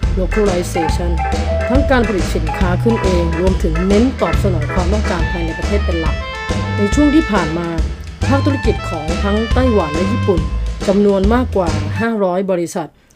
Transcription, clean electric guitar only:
Already playing: A5
0.76 A5
1.19 G5
1.32 F5
1.48 E5
1.62 E5
2.49 G#5
2.91 B5

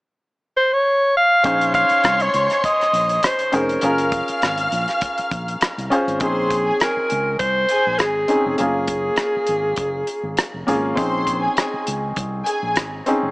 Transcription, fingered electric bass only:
1.45 A#1
1.91 muted fingered electric bass stroke
2.04 C2
2.34 C#2
2.93 A#1
3.53 F1
3.83 F#1
4.29 muted fingered electric bass stroke
4.43 G#1
4.72 A#1
5.19 muted fingered electric bass stroke
5.32 A#1
5.62 muted fingered electric bass stroke
5.78 C2
6.08 G#1
6.21 A#1
6.97 muted fingered electric bass stroke
7.12 C#2
7.40 C2
7.87 A#1
8.01 G#1
8.46 F1
8.60 F#1
9.36 muted fingered electric bass stroke
9.49 G#1
9.78 F#1
10.23 G#1
10.54 F1
10.68 G#1
10.98 A#1
11.74 muted fingered electric bass stroke
11.88 C#2
12.17 C2
12.63 A#1
12.77 G#1
13.23 F1

